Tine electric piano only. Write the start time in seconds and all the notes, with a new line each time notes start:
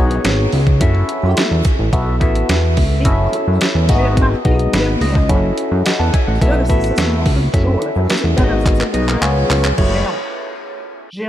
Already playing: B3 D#4 F#4 G#4 C#5
0.81 C#4 E4 F#4 A4 E5
1.93 B3 E4 F#4 A4 E5
2.20 B3 E4 F#4 A4 E5
3.05 C#4 E4 F#4 A4 D#5
3.12 E5
3.89 A#3 D#4 F#4 G#4 D#5
3.96 B3
4.45 B3 D#4 F#4 G#4 D#5
4.73 B5
5.02 D#5
5.29 C#4 E4 F#4 A4 E5
5.85 D#5 F#5
5.99 F#5 A5
6.14 E5 G#5
6.27 D#5 F#5
6.41 B3 E4 F#4 A4 E5
6.69 B3 E4 F#4 A4 E5
7.53 C#4 E4 F#4 A4 E5
8.37 B3 D#4 F#4 G#4 C#5
8.44 D#5
8.94 B3 D#4 F#4 G#4 D#5
9.21 B3 C#4 F4 G#4 C#5
9.78 A3 E4 F#4 C#5